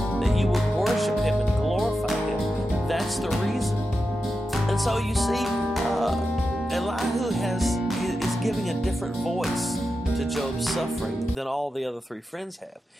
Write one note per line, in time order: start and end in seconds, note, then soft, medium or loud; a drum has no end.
0.00 0.20 G1 medium
0.00 0.29 G3 medium
0.00 0.10 A#3 medium
0.00 0.23 A#4 medium
0.00 0.23 F5 medium
0.00 0.23 C#6 medium
0.09 0.25 A#3 soft
0.09 0.26 C#4 soft
0.09 0.25 F4 medium
0.09 tambourine soft
0.24 0.63 G#1 loud
0.24 0.40 G#2 medium
0.24 0.40 D#3 medium
0.24 0.41 G#3 medium
0.24 2.10 G#3 loud
0.24 0.40 C4 medium
0.24 0.39 D#4 medium
0.24 0.38 G#4 medium
0.24 2.69 G#4 medium
0.24 2.69 C5 medium
0.24 2.69 D#5 medium
0.24 2.68 C6 medium
0.24 kick loud
0.24 tambourine medium
0.39 0.54 G#3 soft
0.39 0.56 C4 soft
0.39 0.56 D#4 medium
0.39 0.55 G#4 medium
0.55 0.85 G#3 medium
0.55 0.86 C4 medium
0.55 0.86 D#4 medium
0.55 0.86 G#4 medium
0.55 clap medium
0.55 tambourine medium
0.71 0.86 D#2 medium
0.71 tambourine soft
0.86 1.17 G#2 medium
0.86 1.11 G#2 loud
0.86 1.17 D#3 medium
0.86 1.14 G#3 medium
0.86 1.15 C4 medium
0.86 1.16 D#4 medium
0.86 1.17 G#4 medium
0.86 clap loud
0.86 tambourine medium
1.15 2.36 G#1 loud
1.15 1.62 G#3 medium
1.15 1.63 C4 medium
1.15 1.62 D#4 medium
1.15 1.60 G#4 medium
1.15 tambourine soft
1.15 tambourine medium
1.32 tambourine soft
1.47 kick loud
1.47 tambourine soft
1.62 1.75 G#3 soft
1.62 1.77 C4 medium
1.62 1.78 D#4 medium
1.62 1.78 G#4 medium
1.77 2.07 G#3 medium
1.77 2.08 C4 medium
1.77 2.08 D#4 medium
1.77 2.09 G#4 medium
1.77 tambourine medium
2.08 2.39 G#2 medium
2.08 2.39 D#3 medium
2.08 2.73 D#3 loud
2.08 2.37 G#3 medium
2.08 2.38 C4 loud
2.08 2.40 D#4 medium
2.08 2.40 G#4 medium
2.08 clap loud
2.08 tambourine medium
2.38 2.64 G1 medium
2.38 2.54 G#3 medium
2.38 2.55 C4 medium
2.38 tambourine medium
2.40 2.54 D#4 medium
2.40 2.53 G#4 medium
2.40 tambourine medium
2.54 2.69 G#3 soft
2.54 2.69 C4 medium
2.54 2.70 D#4 medium
2.54 2.70 G#4 medium
2.54 tambourine soft
2.69 3.08 G#1 medium
2.69 3.00 G#2 medium
2.69 3.01 D#3 medium
2.69 3.30 F3 medium
2.69 2.99 G#3 medium
2.69 3.00 C4 medium
2.69 3.00 D#4 medium
2.69 3.02 G#4 medium
2.69 kick medium
2.69 tambourine soft
3.00 3.16 G#3 medium
3.00 3.16 C4 medium
3.00 3.15 D#4 medium
3.00 3.14 G#4 medium
3.00 clap medium
3.00 tambourine soft
3.00 tambourine medium
3.15 3.29 G#1 medium
3.15 3.30 G#3 soft
3.15 3.30 C4 soft
3.15 3.31 D#4 soft
3.15 3.31 G#4 medium
3.30 3.56 G#2 loud
3.30 3.46 G#2 medium
3.30 3.47 D#3 medium
3.30 3.88 F3 medium
3.30 3.47 G#3 medium
3.30 3.46 C4 medium
3.30 3.45 D#4 medium
3.30 3.45 G#4 medium
3.30 clap loud
3.30 tambourine medium
3.46 3.59 G#3 soft
3.46 3.61 C4 soft
3.46 3.61 D#4 medium
3.46 3.62 G#4 medium
3.60 4.50 G#1 medium
3.60 3.77 G#3 medium
3.60 3.77 C4 medium
3.60 3.76 D#4 medium
3.60 3.75 G#4 medium
3.60 tambourine soft
3.60 tambourine medium
3.76 4.09 G#3 soft
3.76 4.09 C4 soft
3.76 4.08 D#4 medium
3.76 4.07 G#4 medium
3.76 tambourine soft
3.92 4.55 F3 loud
3.92 kick loud
3.92 tambourine soft
4.08 4.21 G#3 soft
4.08 4.22 C4 soft
4.08 4.23 D#4 medium
4.08 4.24 G#4 soft
4.22 4.54 G#3 medium
4.22 4.53 C4 medium
4.22 4.53 D#4 medium
4.22 4.55 G#4 medium
4.22 tambourine soft
4.22 tambourine medium
4.53 4.86 G#1 loud
4.53 4.84 G#2 medium
4.53 4.84 D#3 medium
4.53 4.99 G3 loud
4.53 4.83 C4 medium
4.53 4.85 D#4 medium
4.53 clap loud
4.53 tambourine medium
4.84 5.15 C#2 medium
4.84 5.14 C4 medium
4.84 5.14 D#4 medium
4.84 tambourine soft
4.84 tambourine medium
5.14 5.53 D#2 loud
5.14 5.43 D#3 medium
5.14 5.79 G3 loud
5.14 5.45 A#3 medium
5.14 5.46 D#4 medium
5.14 5.47 G4 medium
5.14 kick loud
5.14 tambourine soft
5.45 5.61 D#3 medium
5.45 5.61 A#3 medium
5.45 5.60 D#4 medium
5.45 5.59 G4 medium
5.45 clap loud
5.45 tambourine medium
5.60 5.74 D#2 medium
5.60 5.75 A#3 soft
5.60 5.76 D#4 soft
5.60 5.76 G4 medium
5.60 tambourine soft
5.76 5.92 D#3 medium
5.76 6.02 D#3 loud
5.76 5.92 A#3 medium
5.76 6.10 A#3 loud
5.76 5.92 D#4 medium
5.76 5.90 G4 medium
5.76 clap loud
5.76 tambourine medium
5.92 6.07 A#3 soft
5.92 6.08 D#4 soft
5.92 6.07 G4 medium
6.07 7.26 D#2 loud
6.07 6.22 D#3 medium
6.07 6.23 A#3 medium
6.07 7.30 C4 loud
6.07 6.21 D#4 medium
6.07 6.20 G4 medium
6.07 tambourine medium
6.07 tambourine soft
6.21 6.54 A#3 soft
6.21 6.53 D#4 soft
6.21 6.51 G4 medium
6.21 tambourine soft
6.38 kick loud
6.38 tambourine soft
6.52 6.67 A#3 soft
6.52 6.68 D#4 soft
6.52 6.68 G4 medium
6.68 6.98 D#3 medium
6.68 6.99 A#3 medium
6.68 7.00 D#4 medium
6.68 7.00 G4 medium
6.68 tambourine medium
6.68 tambourine soft
6.99 7.29 D#3 medium
6.99 7.29 A#3 loud
6.99 7.31 D#4 medium
6.99 7.31 G4 medium
6.99 clap loud
6.99 tambourine medium
7.29 7.93 A#1 medium
7.29 7.59 F3 medium
7.29 7.59 A#3 medium
7.29 7.60 C#4 medium
7.29 7.60 F4 medium
7.29 tambourine medium
7.47 tambourine soft
7.60 7.91 A#2 medium
7.60 7.89 F3 medium
7.60 7.90 A#3 medium
7.60 7.91 C#4 medium
7.60 7.92 F4 medium
7.60 kick loud
7.60 tambourine medium
7.90 8.06 F3 medium
7.90 8.07 A#3 medium
7.90 8.07 C#4 medium
7.90 8.05 F4 medium
7.90 clap medium
7.90 tambourine medium
8.06 8.19 A#1 medium
8.06 8.22 A#3 medium
8.06 8.22 C#4 medium
8.06 8.22 F4 medium
8.22 8.37 A#2 medium
8.22 8.47 A#2 loud
8.22 8.38 F3 medium
8.22 8.38 A#3 medium
8.22 8.37 C#4 medium
8.22 8.35 F4 loud
8.22 clap loud
8.22 tambourine medium
8.37 8.51 A#3 soft
8.37 8.52 C#4 medium
8.37 8.52 F4 medium
8.52 9.40 A#2 loud
8.52 8.68 F3 medium
8.52 8.68 A#3 medium
8.52 8.68 C#4 medium
8.52 8.66 F4 medium
8.52 tambourine medium
8.52 tambourine soft
8.67 9.00 A#3 medium
8.67 8.99 C#4 medium
8.67 8.98 F4 medium
8.67 tambourine soft
8.84 kick loud
8.84 tambourine soft
8.99 9.12 A#3 soft
8.99 9.14 C#4 soft
8.99 9.14 F4 medium
9.13 9.43 F3 medium
9.13 9.44 A#3 medium
9.13 9.44 C#4 medium
9.13 9.44 F4 medium
9.13 tambourine soft
9.13 tambourine medium
9.43 9.70 A#1 medium
9.43 9.75 A#2 medium
9.43 9.73 F3 medium
9.43 9.75 A#3 medium
9.43 9.76 C#4 medium
9.43 9.76 F4 loud
9.43 clap loud
9.43 tambourine medium
9.75 10.00 C#2 medium
9.75 10.04 F3 medium
9.75 10.04 A#3 medium
9.75 10.06 C#4 medium
9.75 10.07 F4 medium
9.75 tambourine medium
9.75 tambourine soft
10.05 10.44 D#2 medium
10.05 10.35 D#3 medium
10.05 10.36 A#3 medium
10.05 10.37 D#4 loud
10.05 10.37 G4 medium
10.05 kick loud
10.05 tambourine medium
10.36 10.52 D#3 medium
10.36 10.52 A#3 medium
10.36 10.52 D#4 medium
10.36 10.50 G4 medium
10.36 clap medium
10.36 tambourine medium
10.51 10.64 A#2 medium
10.51 10.66 A#3 soft
10.51 10.67 D#4 medium
10.51 10.67 G4 medium
10.51 tambourine soft
10.66 10.92 D#3 loud
10.66 10.82 D#3 medium
10.66 10.83 A#3 medium
10.66 10.82 D#4 medium
10.66 10.81 G4 medium
10.66 clap loud
10.66 tambourine medium
10.82 10.97 A#3 soft
10.82 10.98 D#4 medium
10.82 10.98 G4 medium
10.97 11.35 G2 medium
10.97 11.13 D#3 medium
10.97 11.13 A#3 medium
10.97 11.12 D#4 medium
10.97 11.11 G4 medium
10.97 tambourine soft
10.97 tambourine medium
11.12 11.35 A#3 soft
11.12 11.35 D#4 medium
11.12 11.35 G4 medium
11.28 kick loud
11.28 tambourine soft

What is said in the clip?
That you would worship him and glorify him. That's the reason. And so you see, uh, Elihu has is giving a different voice to Job's suffering than all the other three friends have.